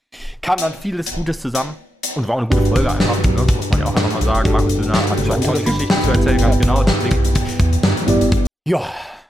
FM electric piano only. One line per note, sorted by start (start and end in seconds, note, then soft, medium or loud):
2.50 3.20 G2 medium
2.50 4.41 D4 medium
2.50 4.41 F#4 medium
2.50 4.42 G4 medium
2.50 4.42 B4 medium
4.44 5.14 G2 medium
4.44 6.10 D4 medium
4.44 6.11 F#4 medium
4.44 6.11 G4 medium
4.44 6.12 A4 medium
5.66 5.89 B5 medium
5.90 6.35 G5 medium
6.14 6.83 G2 medium
6.14 8.04 B3 medium
6.14 8.04 E4 medium
6.14 8.05 G4 medium
6.14 8.05 B4 medium
8.07 8.47 G2 medium
8.07 8.47 B3 medium
8.07 8.47 E4 medium
8.07 8.47 G4 medium
8.07 8.47 D5 medium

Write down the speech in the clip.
kam dann vieles Gutes zusammen. Und war auch eine gute Folge einfach, ne? muss man ja auch einfach mal sagen. Markus Höhner hat immer tolle Typ. Geschichten zu erzählen, ganz Ja. genau. Deswegen, Ja,